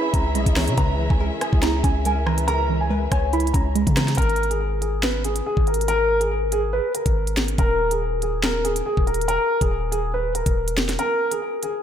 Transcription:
Already playing: C#3 E3 G#3 C#4 E4 G#4 B4 E5 B5
0.14 C#2 C#4 A#5, kick, closed hi-hat
0.35 B1 G#3 D#5, closed hi-hat
0.46 C#2, kick, closed hi-hat
0.56 E3 C#5, cross-stick, snare, open hi-hat
0.68 C#3, closed hi-hat
0.78 C#2 C#3 B4 A#5, kick, closed hi-hat
0.99 E3
1.10 C#2 G#5, kick
1.20 G#3 A#4
1.41 G#4 G#5, cross-stick, closed hi-hat
1.53 C#2, kick
1.62 E4 A#5, snare, closed hi-hat
1.84 C#2 C#4 G#5, kick, closed hi-hat
2.05 G#3 A#4 G#5, closed hi-hat
2.26 E3 B4 A#5, cross-stick
2.38 closed hi-hat
2.48 C#3 A#4 A#5, closed hi-hat
2.69 E3
2.81 G#5
2.90 G#3 B4
3.12 C#2 C#5 G#5, kick, cross-stick, closed hi-hat
3.33 E4 B5, closed hi-hat
3.40 closed hi-hat
3.47 closed hi-hat
3.54 C#2 C#4 A#5, kick, closed hi-hat
3.75 G#3, closed hi-hat
3.87 C#3, kick, closed hi-hat
3.97 E3, cross-stick, snare, closed hi-hat
4.08 snare, closed hi-hat
4.15 G#1 A#4, kick, closed hi-hat
4.18 closed hi-hat
4.29 closed hi-hat
4.36 closed hi-hat
4.43 closed hi-hat
4.50 G#4, closed hi-hat
4.81 G#4, closed hi-hat
5.03 B4, snare
5.24 G#4, closed hi-hat
5.36 closed hi-hat
5.46 G#4
5.57 G#1, kick
5.67 A#4, closed hi-hat
5.74 closed hi-hat
5.81 closed hi-hat
5.88 A#4, closed hi-hat
6.20 G#4, closed hi-hat
6.52 G#4, closed hi-hat
6.73 B4
6.95 A#4, closed hi-hat
7.06 G#1, kick, closed hi-hat
7.27 closed hi-hat
7.37 snare
7.48 closed hi-hat
7.58 D#1 A#4, kick, closed hi-hat
7.91 G#4, closed hi-hat
8.22 G#4, closed hi-hat
8.43 A#4, snare
8.64 G#4, closed hi-hat
8.76 closed hi-hat
8.86 G#4
8.97 D#1, kick
9.07 A#4, closed hi-hat
9.14 closed hi-hat
9.21 closed hi-hat
9.28 A#4, closed hi-hat
9.61 D#1 G#4, kick, closed hi-hat
9.92 G#4, closed hi-hat
10.14 B4
10.35 A#4, closed hi-hat
10.46 D#1, kick, closed hi-hat
10.68 E1, closed hi-hat
10.78 snare
10.89 snare, closed hi-hat
10.99 A#4, closed hi-hat
11.31 G#4, closed hi-hat
11.63 G#4, closed hi-hat

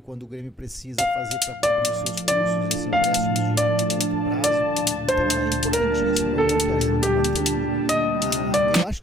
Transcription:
0.98 A2 F3 D4 A4 F5 A5, closed hi-hat
1.29 A5, closed hi-hat
1.42 closed hi-hat
1.51 F5
1.63 D5, closed hi-hat
1.85 closed hi-hat
2.06 closed hi-hat
2.17 closed hi-hat
2.28 D5, closed hi-hat
2.71 closed hi-hat
2.93 F5
3.04 closed hi-hat
3.14 closed hi-hat
3.36 closed hi-hat
3.57 D5, closed hi-hat
3.79 closed hi-hat
3.90 closed hi-hat
4.01 closed hi-hat
4.44 D2 A#2 G3 D5, closed hi-hat
4.69 A#3
4.76 G5, closed hi-hat
4.87 closed hi-hat
5.08 C5, closed hi-hat
5.30 closed hi-hat
5.52 closed hi-hat
5.63 closed hi-hat
5.73 A#4, closed hi-hat
6.16 closed hi-hat
6.38 A4
6.49 closed hi-hat
6.60 closed hi-hat
6.81 closed hi-hat
7.03 G4, closed hi-hat
7.24 closed hi-hat
7.36 closed hi-hat
7.46 closed hi-hat
7.89 C3 D#4 C5 D#5, closed hi-hat
8.11 C5
8.18 C6, closed hi-hat
8.32 closed hi-hat
8.54 D5, closed hi-hat
8.75 snare, closed hi-hat

